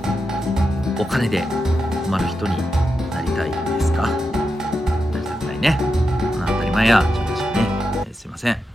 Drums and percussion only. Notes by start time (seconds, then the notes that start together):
0.04 pandeiro, tamborim, maracas, surdo
0.17 pandeiro, maracas
0.29 pandeiro, tamborim
0.42 pandeiro, maracas
0.56 pandeiro, tamborim, maracas, surdo
0.71 pandeiro, maracas
0.83 pandeiro
0.96 pandeiro, tamborim, maracas
1.11 pandeiro, maracas, surdo
1.25 pandeiro, maracas
1.37 pandeiro, tamborim, maracas
1.50 pandeiro, tamborim, maracas
1.65 pandeiro, maracas, surdo
1.79 pandeiro, tamborim, maracas
1.92 pandeiro, tamborim, maracas
2.04 pandeiro, maracas
2.19 pandeiro, tamborim, maracas, surdo
2.34 pandeiro, maracas
2.46 pandeiro, tamborim
2.59 pandeiro, maracas
2.73 pandeiro, tamborim, maracas, surdo
2.87 pandeiro, maracas
2.99 pandeiro
3.12 pandeiro, tamborim, maracas
3.27 pandeiro, maracas, surdo
3.41 pandeiro, maracas
3.53 pandeiro, tamborim
3.66 pandeiro, tamborim, maracas
3.80 pandeiro, maracas, surdo
3.94 pandeiro, tamborim, maracas
4.06 pandeiro, tamborim
4.19 pandeiro, maracas
4.34 pandeiro, tamborim, maracas, surdo
4.48 pandeiro, maracas
4.60 pandeiro, tamborim, maracas
4.72 pandeiro, maracas
4.87 pandeiro, tamborim, maracas, surdo
5.01 pandeiro, maracas
5.13 pandeiro
5.26 pandeiro, tamborim, maracas
5.41 pandeiro, maracas, surdo
5.54 pandeiro, maracas
5.66 pandeiro, tamborim
5.79 pandeiro, tamborim, maracas
5.93 pandeiro, maracas, surdo
6.08 pandeiro, tamborim, maracas
6.20 pandeiro, tamborim
6.33 pandeiro, maracas
6.47 pandeiro, tamborim, maracas, surdo
6.61 pandeiro, maracas
6.73 pandeiro, tamborim
6.86 pandeiro, maracas
7.00 pandeiro, tamborim, maracas, surdo
7.15 pandeiro, maracas
7.27 pandeiro, maracas
7.40 pandeiro, tamborim, maracas
7.54 pandeiro, maracas, surdo
7.68 pandeiro, maracas
7.80 pandeiro, tamborim
7.93 pandeiro, tamborim, maracas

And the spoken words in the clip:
お金で困る人になりたいですか？なりたくないね。な当たり前やちゃいましたね、えー、すいません。